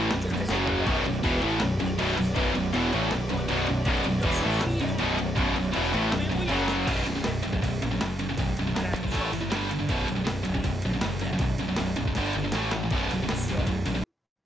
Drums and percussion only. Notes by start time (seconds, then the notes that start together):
0.11 snare, crash
0.30 crash
0.49 snare
0.67 floor tom
0.86 kick, crash
1.05 crash
1.24 kick, crash
1.42 crash
1.60 snare, crash
1.80 crash
1.99 crash
2.17 crash
2.36 kick, crash
2.55 crash
2.74 snare, crash
2.93 crash
3.11 snare, crash
3.29 crash
3.49 crash
3.67 crash
3.85 kick, crash
4.04 crash
4.23 kick, crash
4.43 crash
4.61 snare, crash
4.80 crash
4.98 crash
5.19 crash
5.37 kick, crash
5.56 crash
5.74 crash
5.94 crash
6.12 snare, crash
6.32 crash
6.49 crash
6.68 snare
6.87 kick, crash, ride
7.06 ride
7.24 snare, ride
7.43 ride
7.53 kick
7.63 kick, ride
7.82 ride
8.01 snare, ride
8.19 ride
8.37 kick, ride
8.57 ride
8.76 snare, ride
8.96 ride
9.04 kick
9.14 kick, ride
9.33 ride
9.52 snare, ride
9.71 ride
9.89 kick, ride
10.08 ride
10.27 snare, ride
10.45 ride
10.55 kick
10.64 kick, ride
10.82 ride
11.01 snare, ride
11.19 ride
11.39 kick, ride
11.58 ride
11.76 snare, ride
11.96 ride
12.05 kick
12.15 kick, snare, ride
12.33 ride
12.52 snare, ride
12.71 snare, ride
12.91 kick, splash, crash
13.11 ride
13.29 snare, ride
13.48 ride
13.57 kick
13.67 kick, ride
13.86 ride